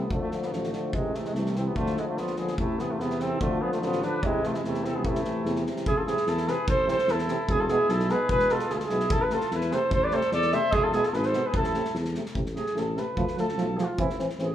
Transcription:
Already playing: C2 A3
0.01 B3
0.10 D2 D3 F3 A3, kick
0.15 A3
0.22 A3
0.31 D3 F3 A3, snare
0.43 B3, snare
0.51 A1 D3 F3 A3, snare
0.64 snare
0.73 D3 F3, snare
0.92 A1 C3 E3 G#3, kick
1.15 C3 E3 A3, snare
1.25 G#3, snare
1.33 C2 C3 E3 A3, snare
1.46 snare
1.55 C3 E3 C4, snare
1.66 B3
1.74 D2 D3 F3 A3 F4, kick
1.86 snare
1.97 D3 F3 G#3 E4, snare
2.08 A3 F4
2.16 A#1 D3 F3 B3 F4, snare
2.27 snare
2.36 D3 F3 B3 G#4, snare
2.48 snare
2.57 A1 C3 E3 A3 E4, kick
2.79 C3 E3 B3 G#4, snare
2.90 A3 F4
2.99 E2 C3 E3 B3 E4, snare
3.10 snare
3.20 C3 E3 C4 A4, snare
3.40 D2 D3 F3 A3 F4, kick
3.60 D3 F3 B3 G#4
3.72 A3 F4, snare
3.81 A1 D3 F3 B3 F4, snare
3.92 snare
4.02 D3 F3 D4 B4, snare
4.22 A1 C3 E3 G#3 E4, kick
4.43 C3 E3 A3 F4, snare
4.53 G#3 E4, snare
4.63 E2 C3 E3 A3 E4, snare
4.74 snare
4.84 C3 E3 C4 A4, snare
4.95 B3 G#4
5.03 A1 C3 E3 A3 E4, kick
5.15 snare
5.24 C3 E3, snare
5.45 E2 C3 E3, snare
5.56 snare
5.65 C3 E3, snare
5.76 snare
5.85 A1 E4 G#4, kick
5.97 F4 A4
6.07 C3 E3 E4 G#4, snare
6.17 snare
6.27 E2 E4 A4, snare
6.37 snare
6.47 C3 E3 G#4 B4, snare
6.67 A1 A4 C5, kick
6.87 C3 E3 A4, snare
6.91 C5
6.98 snare
7.07 E2 E4 A4, snare
7.19 snare
7.28 C3 E3, snare
7.48 E1 E4 G#4, kick
7.60 F4 A4
7.68 B2 G#3 E4 G#4, snare
7.89 B1 E4 A4, snare
8.00 snare
8.09 B2 G#3 G#4 B4, snare
8.29 E1 G#4 B4, kick
8.40 snare
8.49 B2 G#3 F4 A4, snare
8.59 snare
8.70 D2 G#4, snare
8.74 E4 A4
8.78 F4, snare
8.85 E4 G#4
8.90 B1 B2 G#3, snare
9.00 snare
9.10 A1 E4 A4, kick
9.22 G#4 B4
9.30 C3 A3 F4 A4, snare
9.41 snare
9.51 E2 E4 B4, snare
9.61 snare
9.71 C3 A3 A4 C5, snare
9.90 A1 A4 C5, kick
10.03 B4 D5
10.11 C3 A3 A4 C5, snare
10.21 snare
10.31 E2 A4 D5, snare
10.42 snare
10.52 C3 A3 C5 E5, snare
10.71 E1 G#4, kick
10.76 E4
10.83 F4 A4
10.93 B2 G#3 E4 G#4, snare
11.03 F4 A4, snare
11.13 G#1 G#4 B4, snare
11.23 A4 C5, snare
11.33 B2 G#3, snare
11.46 G#4 B4
11.53 A1 E4 A4, kick
11.64 snare
11.73 C3 A3, snare
11.85 snare
11.94 E2, snare
12.05 snare
12.15 C3 A3, snare
12.26 snare
12.34 A1 C3 A3, kick
12.46 snare
12.55 C3 A3 G#4, snare
12.66 snare
12.75 A1 C3 A3 A4, snare
12.95 C3 A3 B4, snare
13.16 D2 F3 A3, kick
13.28 snare
13.36 F3 A3 A4, snare
13.49 snare
13.57 B1 F3 A3, snare
13.77 F3 A3 F4, snare
13.97 A1 E3 C4 E4, kick
14.10 snare
14.18 E3 C4, snare
14.30 snare
14.38 A1 E3 C4 G#4, snare

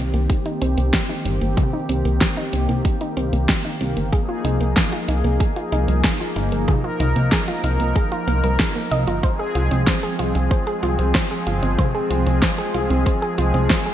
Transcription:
Already playing: C2 D#3 A#3 C4 G4
0.14 C2 A#3, closed hi-hat
0.30 G4, kick, closed hi-hat
0.46 D#4, closed hi-hat
0.62 C2 C4, closed hi-hat
0.77 C2 A#3, closed hi-hat
0.93 G4, kick, snare, closed hi-hat
1.09 D#4
1.25 G1 C4, closed hi-hat
1.41 G1 A#3, closed hi-hat
1.57 G4, kick, closed hi-hat, mid tom
1.73 D#4
1.89 C2 C4, closed hi-hat
2.05 C2 A#3, closed hi-hat
2.21 G4, kick, snare, closed hi-hat
2.37 D#4, closed hi-hat
2.53 C2 C4, closed hi-hat
2.69 C2 A#3, closed hi-hat
2.85 G4, kick, closed hi-hat
3.01 D#4, closed hi-hat
3.17 C2 C4, closed hi-hat
3.33 C2 A#3, closed hi-hat
3.49 G4, kick, snare, closed hi-hat
3.65 D#4
3.81 C2 C4, closed hi-hat
3.97 G1 A#3, closed hi-hat
4.13 F3 D#4 G#4, kick, closed hi-hat
4.29 F4
4.44 C2 D#4, closed hi-hat
4.61 C2 A#3, closed hi-hat
4.76 G#4, kick, snare, closed hi-hat
4.93 F4, closed hi-hat
5.08 C2 D#4, closed hi-hat
5.24 C2 A#3, closed hi-hat
5.40 G#4, kick, closed hi-hat
5.56 F4, closed hi-hat
5.72 C2 D#4, closed hi-hat
5.88 C2 A#3, closed hi-hat
6.04 G#4, kick, snare, closed hi-hat
6.20 F4
6.36 G1 D#4, closed hi-hat
6.52 G1 A#3, closed hi-hat
6.68 G#4 A#4, kick, closed hi-hat, mid tom
6.84 F4
7.00 C2 D#4, closed hi-hat, mid tom
7.16 C2 A#3, closed hi-hat
7.32 G#4, kick, snare, closed hi-hat
7.48 F4, closed hi-hat
7.64 C2 D#4, closed hi-hat
7.80 C2 A#3, closed hi-hat
7.96 G#4, kick, closed hi-hat
8.12 F4, closed hi-hat
8.28 C2 A#3, closed hi-hat
8.44 C2 A#4, closed hi-hat
8.60 G#4, kick, snare, closed hi-hat
8.76 A#3
8.91 C2 D#5, closed hi-hat
9.07 G1 F4, closed hi-hat
9.23 G#3 C4 G#4 C5, kick, closed hi-hat
9.39 G#4
9.55 C2 F4, closed hi-hat
9.71 C2 C4, closed hi-hat
9.87 C5, kick, snare, closed hi-hat
10.03 G#4, closed hi-hat
10.19 C2 F4, closed hi-hat
10.35 C2 C4, closed hi-hat
10.51 C5, kick, closed hi-hat
10.67 G#4, closed hi-hat
10.83 C2 F4, closed hi-hat
10.99 C2 C4, closed hi-hat
11.15 C5, kick, snare, closed hi-hat
11.31 G#4
11.47 G1 F4, closed hi-hat
11.63 G1 C4, closed hi-hat
11.79 C5, kick, closed hi-hat, mid tom
11.95 G#4
12.11 C2 F4, closed hi-hat
12.26 C2 C4, closed hi-hat
12.42 C5, kick, snare, closed hi-hat
12.58 G#4, closed hi-hat
12.74 C2 F4, closed hi-hat
12.90 C2 C4, closed hi-hat
13.06 C5, kick, closed hi-hat
13.22 G#4, closed hi-hat
13.38 C2 F4, closed hi-hat
13.54 C2 C4, closed hi-hat
13.70 C5, kick, snare, closed hi-hat
13.86 G#4

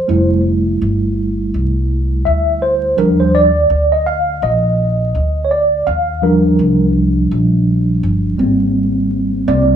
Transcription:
Already playing: C5
0.08 F1 G3 A3 E4
0.82 G1
1.54 C2
2.25 D2 E5
2.62 C5
2.97 D#2 F3 G3 D4 A#4
3.20 C5
3.35 D5
3.70 D2
3.92 D#5
4.06 F5
4.42 A#1 D#5
5.15 D2
5.45 C#5
5.51 D5
5.87 D#2 F5
6.22 F3 G3 D4 A#4
6.59 C2
7.31 A#1
8.03 G1
8.38 G#1 G3 A#3 C4
9.47 C2 G3 A#3 C4 D5

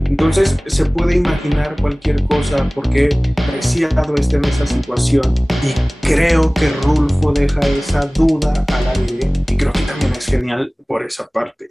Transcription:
Already playing: F#1
0.06 closed hi-hat
0.19 F#1, snare, closed hi-hat
0.32 closed hi-hat
0.45 F#1, closed hi-hat
0.59 closed hi-hat
0.72 F#1, closed hi-hat
0.85 closed hi-hat
0.98 F#1, closed hi-hat
1.12 closed hi-hat
1.25 F#1, snare, closed hi-hat
1.38 closed hi-hat
1.51 F#1, snare, closed hi-hat
1.65 closed hi-hat
1.78 F#1, closed hi-hat
1.91 closed hi-hat
2.05 F#1, closed hi-hat
2.18 closed hi-hat
2.31 F#1, snare, closed hi-hat
2.45 closed hi-hat
2.58 F#1, closed hi-hat
2.71 closed hi-hat
2.84 B1, closed hi-hat
2.98 closed hi-hat
3.11 B1, closed hi-hat
3.24 closed hi-hat
3.37 B1, snare, closed hi-hat
3.51 closed hi-hat
3.64 B1, closed hi-hat
3.77 closed hi-hat
3.90 B1, closed hi-hat
4.04 closed hi-hat
4.17 B1, closed hi-hat
4.30 closed hi-hat
4.44 B1, snare, closed hi-hat
4.57 closed hi-hat
4.70 B1, closed hi-hat
4.83 closed hi-hat
4.97 B1, closed hi-hat
5.10 closed hi-hat
5.23 B1, closed hi-hat
5.36 closed hi-hat
5.50 B1, snare, closed hi-hat
5.63 closed hi-hat
5.76 B1, snare, closed hi-hat
5.90 closed hi-hat
6.03 F#1, closed hi-hat
6.16 closed hi-hat
6.29 B1, closed hi-hat
6.43 closed hi-hat
6.56 B1, snare, closed hi-hat
6.69 closed hi-hat
6.83 B1, closed hi-hat
6.96 closed hi-hat
7.09 F#1, closed hi-hat
7.22 closed hi-hat
7.36 F#1, closed hi-hat
7.49 closed hi-hat
7.62 F#1, snare, closed hi-hat
7.75 closed hi-hat
7.89 F#1, closed hi-hat
8.02 closed hi-hat
8.15 F#1, closed hi-hat
8.29 closed hi-hat
8.42 F#1, closed hi-hat
8.55 closed hi-hat
8.68 F#1, snare, closed hi-hat
8.82 closed hi-hat
8.95 F#1, closed hi-hat
9.08 closed hi-hat
9.21 F#1, closed hi-hat
9.35 closed hi-hat
9.48 F#1, closed hi-hat
9.61 closed hi-hat
9.75 F#1, snare, closed hi-hat
9.88 closed hi-hat
10.01 F#1, snare, closed hi-hat
10.14 closed hi-hat
10.28 F#1, closed hi-hat

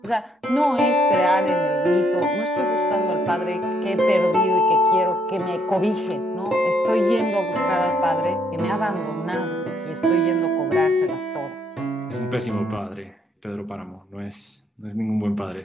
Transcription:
0.04 D2
0.43 C4
0.78 D4
1.12 D3 C4
1.48 D4
1.85 F4
2.19 D2 D4
2.56 F#3
2.92 A3
3.26 D3 F#3
3.62 A3
3.98 C5
4.33 D2 A4
5.39 D3 F#3
5.76 A3
6.46 D2
6.51 C5
6.85 F4
7.19 D4
7.52 E2 C4
7.88 F#2
8.23 G2
8.59 A2 E3 A3
8.96 G3
9.33 B3
9.66 E3 G3
10.03 E4
10.71 A2 F#4
11.09 E4
11.77 C#3
12.12 B2
12.49 A2

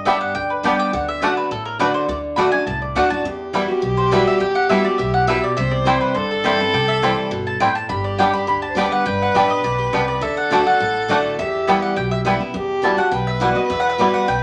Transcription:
Already playing: G1 G2
0.05 G3 B3 D4 G4 D5 E5 G5
0.21 F#5
0.35 D2 D3 G5
0.50 B4
0.63 G3 B3 D4 G4 D5 G5
0.80 G5
0.93 D2 D3 F#5
1.08 E5
1.22 D3 A3 D4 F#4 D5 F#5
1.37 B4
1.51 A1 A2 A4
1.65 A#4
1.79 D3 A3 D4 F#4 B4 D5 F#5
1.94 C5
2.08 D2 D3 D5
2.36 D3 A3 D4 F#4 D5 F#5 B5
2.52 D4 F#4 G#5
2.66 C2 A2 A5
2.82 D5
2.95 D2 D3 A3 D4 F#4 D5 F#5
3.10 D4 F#4 A5
3.24 E2 G4
3.53 E3 G3 B3 E4 F#4 B4 E5
3.68 B3 F#4
3.82 B1 B2
3.97 C5
4.11 E3 G3 B3 E4 F#4 B4 D5 E5
4.27 E5
4.40 E2 G5
4.55 F#5
4.69 E3 G3 B3 E4 F#4 B4 E5
4.84 B3 F#4 D5
4.98 B1 A2 E5
5.14 F#5
5.27 B2 G3 B3 E4 B4 E5
5.44 D5
5.57 C2 C3 C5 E5
5.71 D5
5.85 E3 G3 C4 E4 C5 G5
6.01 B4
6.15 G1 G2 A4 C5
6.31 A4
6.44 E3 G3 C4 E4 G4 C5 G5
6.59 C4 E4 B4
6.73 C2 C3 G5
6.88 E5
7.02 E3 G3 C4 E4 C5 G5
7.31 G1 B2
7.47 A5
7.60 A2 G3 C4 E4 C5 G5
7.75 A5
7.89 G1 G2 G4 B5
8.04 D5
8.18 G3 B3 D4 G4 D5 G5
8.33 D4 G4 B5
8.47 D2 D3 B5
8.62 A5
8.69 C5
8.75 G3 B3 D4 G4 B4 D5 G5
8.92 F#5
9.06 G1 G2 G5
9.22 F#5
9.34 A1 G3 B3 D4 G4 D5 E5 G5
9.50 D#5
9.64 B1 B2 D5
9.78 G4
9.93 C2 C3 G3 B3 D4 G4 B4 D5 G5
10.08 D5
10.21 D2 D3 A4 E5
10.37 F#5
10.51 D3 A3 D4 F#4 D5 F#5 G5
10.65 D4 F#4 F#5
10.80 A1 A2
11.08 D3 A3 D4 F#4 D5 F#5
11.39 E2 G4 E5
11.67 E3 G3 B3 E4 B4 G5
11.82 F#5
11.96 B1 B2 G5
12.11 E5
12.25 E3 G3 B3 E4 B4 G5
12.40 B3 E4
12.54 E2 G4
12.82 E3 G3 B3 E4 F#4 A5
12.97 B3 F#4 F#5
13.11 B1 B2 B4 G5
13.27 E5
13.40 E3 G3 B3 E4 F#4 F#5
13.55 B3 F#4 D#5
13.70 E2 E5
13.80 F#5
13.90 E5
13.98 E3 G3 B3 E4 F#4 D5
14.14 F#5
14.28 B1 B2 G5

